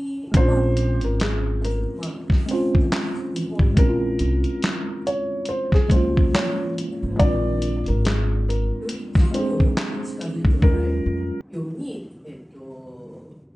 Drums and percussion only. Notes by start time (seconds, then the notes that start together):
0.34 kick, closed hi-hat
0.77 closed hi-hat
1.01 closed hi-hat
1.20 snare, clap, closed hi-hat
1.65 closed hi-hat
2.03 closed hi-hat
2.30 kick, snare
2.49 closed hi-hat
2.75 kick
2.92 snare, clap, closed hi-hat
3.36 closed hi-hat
3.59 kick
3.77 kick, closed hi-hat
4.19 closed hi-hat
4.44 closed hi-hat
4.62 snare, clap, closed hi-hat
5.07 closed hi-hat
5.45 closed hi-hat
5.72 kick, snare
5.90 kick, closed hi-hat
6.17 kick
6.35 snare, clap, closed hi-hat
6.78 closed hi-hat
7.20 kick, closed hi-hat
7.62 closed hi-hat
7.86 closed hi-hat
8.05 snare, clap, closed hi-hat
8.50 closed hi-hat
8.89 closed hi-hat
9.15 kick, snare
9.34 closed hi-hat
9.60 kick
9.77 snare, clap, closed hi-hat
10.21 closed hi-hat
10.45 kick
10.62 kick